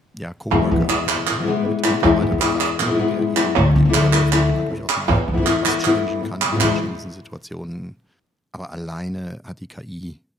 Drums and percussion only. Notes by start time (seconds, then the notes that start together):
0.89 clap
1.08 clap
1.27 clap
1.84 clap
2.41 clap
2.60 clap
2.80 clap
3.36 clap
3.56 clap
3.94 clap
4.13 clap
4.32 clap
4.89 clap
5.46 clap
5.65 clap
5.84 clap
6.41 clap
6.60 clap